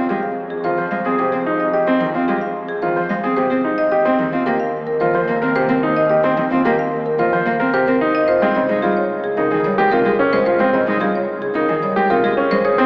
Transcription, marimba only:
0, 0, Header, 1, 2, 480
1, 0, Start_track
1, 0, Tempo, 545455
1, 1529, Time_signature, 4, 2, 24, 8
1, 11310, End_track
2, 0, Start_track
2, 0, Title_t, "Marimba"
2, 0, Program_c, 0, 12
2, 82, Note_on_c, 0, 68, 62
2, 200, Note_on_c, 0, 77, 64
2, 242, Note_off_c, 0, 68, 0
2, 362, Note_off_c, 0, 77, 0
2, 443, Note_on_c, 0, 68, 64
2, 564, Note_on_c, 0, 72, 62
2, 603, Note_off_c, 0, 68, 0
2, 723, Note_off_c, 0, 72, 0
2, 802, Note_on_c, 0, 77, 60
2, 962, Note_off_c, 0, 77, 0
2, 1047, Note_on_c, 0, 72, 73
2, 1164, Note_on_c, 0, 68, 68
2, 1204, Note_off_c, 0, 72, 0
2, 1323, Note_off_c, 0, 68, 0
2, 1408, Note_on_c, 0, 75, 80
2, 1517, Note_off_c, 0, 75, 0
2, 1527, Note_on_c, 0, 75, 78
2, 1684, Note_off_c, 0, 75, 0
2, 1768, Note_on_c, 0, 79, 65
2, 1924, Note_off_c, 0, 79, 0
2, 2006, Note_on_c, 0, 68, 57
2, 2124, Note_on_c, 0, 77, 63
2, 2164, Note_off_c, 0, 68, 0
2, 2283, Note_off_c, 0, 77, 0
2, 2362, Note_on_c, 0, 68, 72
2, 2483, Note_on_c, 0, 72, 54
2, 2523, Note_off_c, 0, 68, 0
2, 2643, Note_off_c, 0, 72, 0
2, 2723, Note_on_c, 0, 77, 64
2, 2883, Note_off_c, 0, 77, 0
2, 2962, Note_on_c, 0, 72, 84
2, 3080, Note_on_c, 0, 68, 61
2, 3122, Note_off_c, 0, 72, 0
2, 3242, Note_off_c, 0, 68, 0
2, 3326, Note_on_c, 0, 75, 97
2, 3435, Note_off_c, 0, 75, 0
2, 3446, Note_on_c, 0, 75, 88
2, 3604, Note_off_c, 0, 75, 0
2, 3684, Note_on_c, 0, 79, 68
2, 3843, Note_off_c, 0, 79, 0
2, 3924, Note_on_c, 0, 70, 69
2, 4045, Note_on_c, 0, 77, 76
2, 4083, Note_off_c, 0, 70, 0
2, 4203, Note_off_c, 0, 77, 0
2, 4284, Note_on_c, 0, 70, 76
2, 4401, Note_on_c, 0, 72, 65
2, 4443, Note_off_c, 0, 70, 0
2, 4562, Note_off_c, 0, 72, 0
2, 4646, Note_on_c, 0, 77, 60
2, 4804, Note_off_c, 0, 77, 0
2, 4890, Note_on_c, 0, 72, 90
2, 5008, Note_on_c, 0, 70, 73
2, 5045, Note_off_c, 0, 72, 0
2, 5164, Note_off_c, 0, 70, 0
2, 5250, Note_on_c, 0, 75, 95
2, 5354, Note_off_c, 0, 75, 0
2, 5364, Note_on_c, 0, 75, 88
2, 5523, Note_off_c, 0, 75, 0
2, 5609, Note_on_c, 0, 79, 72
2, 5765, Note_off_c, 0, 79, 0
2, 5856, Note_on_c, 0, 70, 69
2, 5975, Note_on_c, 0, 77, 73
2, 6007, Note_off_c, 0, 70, 0
2, 6127, Note_off_c, 0, 77, 0
2, 6212, Note_on_c, 0, 70, 72
2, 6329, Note_on_c, 0, 72, 68
2, 6366, Note_off_c, 0, 70, 0
2, 6485, Note_off_c, 0, 72, 0
2, 6571, Note_on_c, 0, 77, 67
2, 6725, Note_off_c, 0, 77, 0
2, 6809, Note_on_c, 0, 72, 83
2, 6930, Note_on_c, 0, 70, 71
2, 6965, Note_off_c, 0, 72, 0
2, 7085, Note_off_c, 0, 70, 0
2, 7170, Note_on_c, 0, 75, 100
2, 7284, Note_on_c, 0, 72, 98
2, 7325, Note_off_c, 0, 75, 0
2, 7443, Note_off_c, 0, 72, 0
2, 7522, Note_on_c, 0, 75, 73
2, 7682, Note_off_c, 0, 75, 0
2, 7764, Note_on_c, 0, 68, 72
2, 7890, Note_on_c, 0, 73, 74
2, 7923, Note_off_c, 0, 68, 0
2, 8045, Note_off_c, 0, 73, 0
2, 8128, Note_on_c, 0, 68, 76
2, 8247, Note_on_c, 0, 70, 71
2, 8285, Note_off_c, 0, 68, 0
2, 8404, Note_off_c, 0, 70, 0
2, 8485, Note_on_c, 0, 73, 65
2, 8643, Note_off_c, 0, 73, 0
2, 8725, Note_on_c, 0, 70, 93
2, 8852, Note_on_c, 0, 68, 71
2, 8883, Note_off_c, 0, 70, 0
2, 9006, Note_off_c, 0, 68, 0
2, 9090, Note_on_c, 0, 72, 96
2, 9198, Note_off_c, 0, 72, 0
2, 9208, Note_on_c, 0, 72, 89
2, 9365, Note_off_c, 0, 72, 0
2, 9451, Note_on_c, 0, 75, 74
2, 9606, Note_off_c, 0, 75, 0
2, 9690, Note_on_c, 0, 68, 74
2, 9816, Note_on_c, 0, 73, 77
2, 9845, Note_off_c, 0, 68, 0
2, 9967, Note_off_c, 0, 73, 0
2, 10050, Note_on_c, 0, 68, 78
2, 10168, Note_on_c, 0, 70, 71
2, 10205, Note_off_c, 0, 68, 0
2, 10325, Note_off_c, 0, 70, 0
2, 10410, Note_on_c, 0, 73, 63
2, 10565, Note_off_c, 0, 73, 0
2, 10650, Note_on_c, 0, 70, 84
2, 10771, Note_on_c, 0, 68, 76
2, 10805, Note_off_c, 0, 70, 0
2, 10926, Note_off_c, 0, 68, 0
2, 11011, Note_on_c, 0, 72, 90
2, 11131, Note_on_c, 0, 73, 92
2, 11165, Note_off_c, 0, 72, 0
2, 11285, Note_off_c, 0, 73, 0
2, 11310, End_track
0, 0, End_of_file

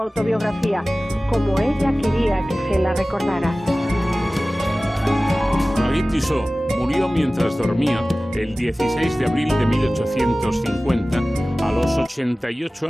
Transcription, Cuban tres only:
0, 0, Header, 1, 2, 480
1, 0, Start_track
1, 0, Key_signature, -5, "minor"
1, 0, Tempo, 466200
1, 172, Time_signature, 4, 2, 24, 8
1, 12433, End_track
2, 0, Start_track
2, 0, Title_t, "Cuban tres"
2, 0, Program_c, 0, 25
2, 414, Note_on_c, 0, 68, 58
2, 879, Note_off_c, 0, 68, 0
2, 889, Note_on_c, 0, 61, 73
2, 1357, Note_off_c, 0, 61, 0
2, 1374, Note_on_c, 0, 68, 70
2, 1607, Note_off_c, 0, 68, 0
2, 1614, Note_on_c, 0, 61, 67
2, 2080, Note_off_c, 0, 61, 0
2, 2096, Note_on_c, 0, 63, 74
2, 2561, Note_off_c, 0, 63, 0
2, 2579, Note_on_c, 0, 72, 59
2, 3043, Note_off_c, 0, 72, 0
2, 3059, Note_on_c, 0, 73, 63
2, 3290, Note_off_c, 0, 73, 0
2, 3296, Note_on_c, 0, 68, 69
2, 3761, Note_off_c, 0, 68, 0
2, 3784, Note_on_c, 0, 73, 64
2, 4245, Note_off_c, 0, 73, 0
2, 4250, Note_on_c, 0, 68, 66
2, 4718, Note_off_c, 0, 68, 0
2, 4734, Note_on_c, 0, 61, 73
2, 5201, Note_off_c, 0, 61, 0
2, 5218, Note_on_c, 0, 68, 71
2, 5450, Note_off_c, 0, 68, 0
2, 5456, Note_on_c, 0, 61, 73
2, 5921, Note_off_c, 0, 61, 0
2, 5937, Note_on_c, 0, 63, 70
2, 6402, Note_off_c, 0, 63, 0
2, 6417, Note_on_c, 0, 72, 58
2, 6882, Note_off_c, 0, 72, 0
2, 6902, Note_on_c, 0, 73, 68
2, 7131, Note_off_c, 0, 73, 0
2, 7138, Note_on_c, 0, 68, 70
2, 7602, Note_off_c, 0, 68, 0
2, 7616, Note_on_c, 0, 73, 61
2, 7848, Note_off_c, 0, 73, 0
2, 8098, Note_on_c, 0, 61, 74
2, 8562, Note_off_c, 0, 61, 0
2, 9057, Note_on_c, 0, 70, 77
2, 9288, Note_off_c, 0, 70, 0
2, 9297, Note_on_c, 0, 66, 62
2, 9761, Note_off_c, 0, 66, 0
2, 9778, Note_on_c, 0, 63, 74
2, 10009, Note_off_c, 0, 63, 0
2, 10015, Note_on_c, 0, 72, 61
2, 10480, Note_off_c, 0, 72, 0
2, 10494, Note_on_c, 0, 70, 67
2, 10960, Note_off_c, 0, 70, 0
2, 10973, Note_on_c, 0, 77, 75
2, 11439, Note_off_c, 0, 77, 0
2, 11453, Note_on_c, 0, 73, 73
2, 11919, Note_off_c, 0, 73, 0
2, 11929, Note_on_c, 0, 64, 77
2, 12397, Note_off_c, 0, 64, 0
2, 12433, End_track
0, 0, End_of_file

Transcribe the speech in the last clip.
autobiografía, como ella quería que se la recordara. Marie Tissot murió mientras dormía el 16 de abril de 1850 a los 88